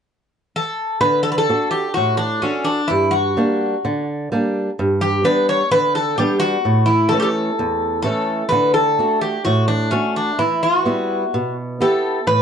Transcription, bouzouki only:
0.56 1.00 A4 medium
1.01 1.23 B4 medium
1.23 1.31 A4 medium
1.32 1.38 B4 medium
1.38 1.70 A4 medium
1.71 1.93 G4 medium
1.94 2.17 F#4 medium
2.17 2.40 D4 medium
2.42 2.67 C#4 medium
2.65 2.87 D4 medium
2.88 3.13 E4 medium
3.11 4.02 F#4 medium
5.01 5.23 G4 medium
5.25 5.46 B4 medium
5.49 5.71 C#5 medium
5.72 5.95 B4 loud
5.95 6.17 A4 medium
6.18 6.39 G4 medium
6.40 6.84 F#4 medium
6.86 7.11 E4 medium
7.09 7.17 A4 medium
7.20 7.26 G4 medium
7.20 8.00 A4 medium
8.02 8.47 A4 medium
8.49 8.72 B4 medium
8.74 9.18 A4 medium
9.21 9.44 G4 medium
9.45 9.68 F#4 medium
9.68 9.90 D4 medium
9.91 10.14 C#4 medium
10.16 10.38 D4 medium
10.39 10.61 E4 medium
10.63 11.53 F#4 medium
11.82 12.27 A4 medium
12.27 12.42 B4 medium

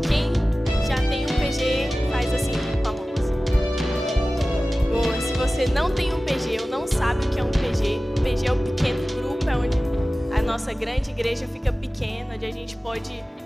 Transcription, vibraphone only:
0.00 0.68 C#4 medium
0.00 0.66 E4 medium
0.00 0.68 G4 medium
0.00 0.69 B4 medium
0.65 1.56 D4 medium
0.65 1.57 E4 medium
0.65 1.58 G4 medium
0.69 1.58 B4 medium
1.90 2.17 D4 medium
1.90 2.18 F#4 medium
1.90 2.19 A4 medium
1.95 2.20 C#5 medium
2.21 2.90 D4 medium
2.21 2.91 F#4 medium
2.21 2.91 A4 medium
2.25 2.92 C#5 medium
3.14 4.06 D4 medium
3.14 4.07 F#4 medium
3.14 4.07 G4 medium
3.19 4.08 B4 loud
4.40 4.67 C#4 medium
4.40 4.68 E4 medium
4.40 4.69 G4 medium
4.45 4.70 B4 medium
4.70 5.40 C#4 medium
4.70 5.40 E4 medium
4.70 5.41 G4 medium
4.75 5.42 B4 medium
5.65 6.56 D4 medium
5.65 6.57 F#4 medium
5.65 6.58 G4 medium
5.70 6.58 B4 medium
6.90 7.17 D4 medium
6.90 7.18 F#4 medium
6.90 7.19 A4 medium
6.95 7.20 C#5 medium
7.21 7.90 D4 medium
7.21 7.91 F#4 medium
7.21 7.91 A4 medium
7.26 7.92 C#5 medium
8.14 9.06 D4 medium
8.14 9.07 F#4 medium
8.14 9.07 G4 medium
8.19 9.08 B4 loud
9.40 9.67 C#4 medium
9.40 9.68 E4 medium
9.40 9.69 G4 medium
9.45 9.70 B4 medium
9.71 10.40 C#4 medium
9.71 10.41 E4 medium
9.71 10.41 G4 medium
9.75 10.42 B4 medium

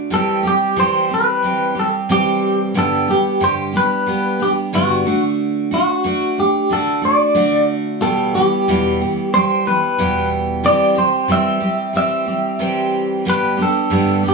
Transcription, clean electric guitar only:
0.14 0.43 A4 medium
0.47 0.79 G4 medium
0.80 1.09 C5 loud
1.14 1.79 B4 loud
1.79 1.88 A4 medium
2.12 2.58 G4 medium
2.79 3.10 A4 medium
3.11 3.43 G4 medium
3.44 3.52 C5 loud
3.77 4.43 B4 medium
4.42 4.51 G4 medium
4.75 5.21 F#4 medium
5.74 6.39 F#4 medium
6.40 6.72 G4 medium
6.73 7.05 A4 medium
7.05 7.65 D5 medium
8.02 8.35 A4 medium
8.35 9.29 G4 medium
9.34 9.64 C5 loud
9.67 10.28 B4 medium
10.66 10.98 D5 loud
10.98 11.31 C5 medium
11.32 11.92 E5 loud
11.97 12.91 E5 medium
13.30 13.59 B4 loud
13.62 14.22 A4 loud
14.29 14.34 G4 medium

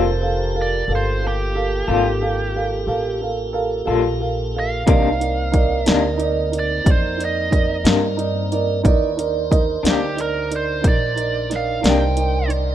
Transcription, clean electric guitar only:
0.00 0.10 G3 medium
0.00 0.10 A#3 medium
1.88 2.09 G3 soft
1.88 2.09 A#3 medium
1.88 2.09 F4 medium
1.88 2.08 A4 medium
3.87 4.08 G3 medium
3.87 4.08 A#3 medium
3.87 4.08 F4 medium
3.87 4.07 A4 medium
4.87 5.07 C3 medium
4.87 5.07 D#3 medium
4.87 5.08 A#3 medium
4.87 5.08 D4 medium
5.86 6.07 C3 medium
5.86 6.07 D#3 medium
5.86 6.07 A#3 medium
5.86 6.07 D4 medium
7.85 8.06 C3 soft
7.85 8.06 D#3 medium
7.85 8.05 A#3 medium
7.85 8.05 D4 medium
9.83 10.04 C3 medium
9.83 10.04 D#3 medium
9.83 10.04 A#3 soft
9.83 10.04 D4 medium
11.83 12.04 C3 soft
11.83 12.04 D#3 medium
11.83 12.04 A#3 medium
11.83 12.03 D4 medium

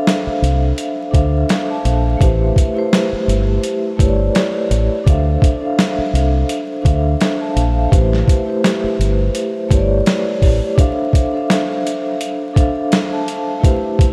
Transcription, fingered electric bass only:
0.27 muted fingered electric bass stroke soft
0.42 0.72 C2 medium
1.14 1.43 D2 medium
1.85 2.14 A#1 medium
2.21 2.50 A1 loud
3.12 muted fingered electric bass stroke soft
3.28 3.57 G1 medium
3.99 4.29 G1 medium
4.71 4.87 A1 medium
5.06 5.36 D2 loud
5.98 muted fingered electric bass stroke soft
6.13 6.43 C2 medium
6.85 7.14 D2 medium
7.56 7.86 A#1 loud
7.92 8.21 A1 loud
8.84 muted fingered electric bass stroke soft
8.99 9.29 G1 medium
9.71 10.00 G1 medium
10.42 10.59 A1 medium

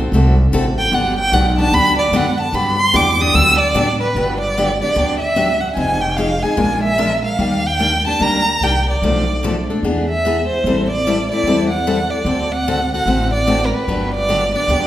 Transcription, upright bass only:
0.00 0.11 B1 medium
0.12 0.51 C2 loud
0.52 0.91 A1 medium
0.92 1.31 G1 medium
1.32 1.71 B1 loud
1.71 2.11 D2 medium
2.11 2.52 F#2 medium
2.53 2.93 G2 loud
2.94 3.34 E2 loud
3.34 3.74 D2 loud
3.75 4.14 A2 medium
4.15 4.80 G1 medium
4.96 5.61 D2 medium
5.77 6.42 F1 medium
6.57 7.23 A#1 medium
7.38 8.04 D#2 medium
8.20 8.55 D2 medium
8.61 8.95 C2 medium
9.02 9.67 B1 medium
9.83 10.48 E2 medium
10.64 11.29 A1 medium
11.43 12.09 E2 medium
12.24 12.90 D2 medium
13.05 13.71 A1 medium
13.88 14.53 G1 medium
14.68 14.87 D2 medium

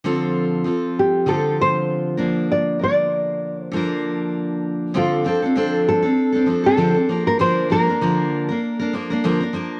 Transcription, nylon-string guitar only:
0.99 1.29 G4 medium
1.29 1.59 A4 medium
1.62 2.51 C5 medium
2.52 2.82 D5 medium
2.83 3.63 D5 medium
3.63 4.01 C5 medium
4.97 5.91 F4 medium
5.89 6.65 A4 medium
6.66 7.23 A4 medium
7.27 7.41 A#4 medium
7.41 7.71 C5 medium
7.72 8.60 A#4 medium

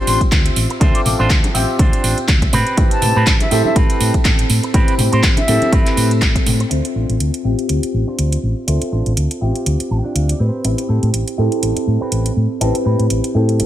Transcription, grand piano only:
0.00 0.78 C4 medium
0.00 0.79 F4 medium
0.00 0.79 G4 loud
0.00 0.78 E5 medium
0.80 1.52 C4 medium
0.80 1.52 F4 medium
0.80 1.53 A4 medium
0.80 1.52 E5 medium
1.54 2.52 C4 loud
1.54 2.52 F4 medium
1.54 2.52 G4 loud
1.54 2.52 E5 medium
2.77 3.48 C4 medium
2.77 3.49 E4 medium
2.77 3.49 G4 medium
2.77 3.49 B4 medium
3.51 4.71 C4 loud
3.51 4.72 E4 medium
3.51 4.72 G4 medium
3.51 4.72 A4 loud
4.74 5.45 C4 medium
4.74 5.45 E4 medium
4.74 5.46 G4 medium
4.74 5.46 B5 medium
5.47 6.68 C4 loud
5.47 6.68 E4 medium
5.47 6.69 G4 medium
5.47 6.69 A4 loud
6.70 7.42 C4 medium
6.70 7.42 F4 medium
6.70 7.43 A4 medium
6.70 7.42 E5 medium
7.44 8.65 C4 medium
7.44 8.65 F4 medium
7.44 8.66 G4 loud
7.44 8.65 E5 medium
8.67 9.39 C4 medium
8.67 9.39 F4 medium
8.67 9.39 A4 medium
8.67 9.39 E5 medium
9.41 10.38 C4 medium
9.41 10.39 F4 medium
9.41 10.39 G4 loud
9.41 10.39 E5 medium
10.64 11.35 C4 medium
10.64 11.36 E4 medium
10.64 11.36 G4 medium
10.64 11.36 B5 medium
11.37 12.58 C4 medium
11.37 12.58 E4 medium
11.37 12.59 G4 medium
11.37 12.59 A4 loud
12.60 13.32 C4 medium
12.60 13.32 E4 medium
12.60 13.33 G4 medium
12.60 13.33 B4 medium
13.34 13.66 C4 medium
13.34 13.66 E4 medium
13.34 13.66 G4 medium
13.34 13.66 A4 loud

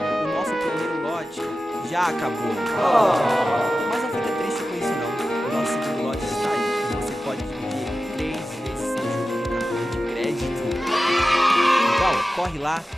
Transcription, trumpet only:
0.00 0.27 D#5 loud
0.25 0.49 C#5 medium
0.47 0.70 B4 loud
0.69 1.12 A#4 medium
1.38 1.88 G#4 medium
2.09 2.36 G4 medium
2.35 2.56 G#4 medium
2.56 2.80 A#4 loud
2.78 3.03 D#5 loud
3.01 3.25 C#5 medium
3.23 3.45 B4 loud
3.46 4.15 A#4 loud
4.13 4.65 G4 medium
4.82 5.07 G4 loud
5.06 5.30 G#4 medium
5.28 5.51 A#4 loud
5.50 5.94 D#5 loud
6.19 7.11 G#4 loud
8.58 8.82 G#4 medium
8.81 9.04 C5 medium
9.03 9.27 C#5 loud
9.29 9.48 C5 medium
9.50 9.73 C5 loud
9.72 10.24 A#4 medium
11.35 11.58 G#4 medium
11.57 11.82 C5 loud
11.80 12.04 C#5 loud
12.05 12.21 C5 medium

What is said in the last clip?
O nosso primeiro lote já acabou. Oh. Mas não fica triste com isso não. O nosso segundo lote está aí e você pode dividir em três vezes sem juros no cartão de crédito. Então, corre lá,